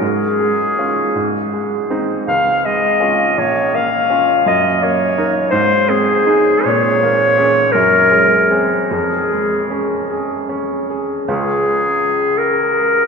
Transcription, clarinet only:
0.02 1.86 G#4 medium
2.28 2.67 F5 medium
2.65 3.40 D#5 medium
3.38 3.76 C#5 medium
3.75 4.47 F5 medium
4.47 4.85 D#5 medium
4.83 5.50 C#5 medium
5.51 5.91 C5 medium
5.89 6.66 G#4 medium
6.65 7.74 C#5 medium
7.72 8.58 A#4 medium
8.90 10.05 G#4 soft
11.28 12.39 G#4 medium
12.38 13.07 A#4 medium

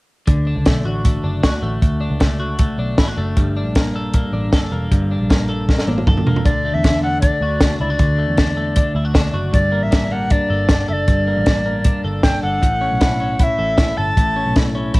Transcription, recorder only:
6.45 6.76 D5 medium
6.74 7.02 E5 medium
7.03 7.21 F#5 medium
7.21 7.76 D5 medium
7.81 8.92 D5 medium
9.53 9.84 D5 medium
9.83 10.13 E5 medium
10.12 10.33 F#5 medium
10.31 10.89 D5 medium
10.89 12.01 D5 medium
10.89 10.94 E5 medium
12.23 12.41 G5 medium
12.43 13.39 F#5 medium
13.39 13.45 F#5 medium
13.44 13.99 E5 medium
13.97 14.56 A5 medium

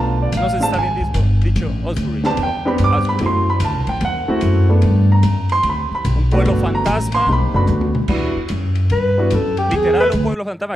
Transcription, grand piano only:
0.00 0.30 A3 medium
0.00 0.30 B3 medium
0.00 0.30 D4 medium
0.00 0.31 F4 medium
0.00 0.21 A5 medium
0.22 0.34 D5 medium
0.37 0.61 F5 medium
0.60 0.73 G#3 medium
0.60 0.73 C4 medium
0.60 0.73 D4 medium
0.60 0.73 G4 medium
0.60 0.75 A5 loud
0.79 1.15 G#5 medium
2.24 2.37 B3 medium
2.24 2.37 C4 medium
2.24 2.37 D4 medium
2.24 2.37 G4 medium
2.24 2.39 A5 loud
2.43 2.67 G5 medium
2.65 3.17 B3 medium
2.65 3.18 C4 medium
2.65 3.18 D4 medium
2.65 3.18 G4 medium
2.65 2.80 B5 medium
2.84 3.08 D6 loud
3.09 3.21 B5 loud
3.20 3.44 A3 medium
3.20 3.44 C4 soft
3.20 3.44 E4 medium
3.20 3.45 F#4 medium
3.26 3.49 C6 medium
3.50 3.62 B5 medium
3.65 3.89 A5 medium
3.89 4.02 G5 medium
4.05 4.67 F#5 medium
4.28 4.66 A3 medium
4.28 4.66 C4 medium
4.28 4.67 E4 medium
4.28 4.67 F#4 medium
4.69 5.21 A3 medium
4.69 5.21 B3 medium
4.69 5.22 D4 medium
4.69 5.22 A4 medium
5.12 5.49 A#5 medium
5.52 5.65 C6 loud
5.69 5.93 B5 medium
5.95 6.07 B5 medium
6.32 6.84 A3 medium
6.32 6.84 B3 medium
6.32 6.85 D4 medium
6.32 6.85 F#4 medium
6.75 7.12 A#5 medium
7.15 7.28 C6 loud
7.28 7.52 A#3 medium
7.28 7.52 C4 soft
7.28 7.52 D#4 medium
7.28 7.52 G4 medium
7.32 7.54 B5 loud
7.54 7.90 A3 medium
7.54 7.90 B3 medium
7.54 7.90 D4 medium
7.54 7.90 F#4 medium
7.54 7.64 B5 medium
8.09 8.33 G3 medium
8.09 8.33 B3 medium
8.09 8.34 D4 medium
8.09 8.34 E4 medium
8.09 8.34 F#4 medium
9.17 9.30 G3 medium
9.17 9.30 B3 medium
9.17 9.31 D4 medium
9.17 9.31 E4 medium
9.17 9.31 F#4 medium

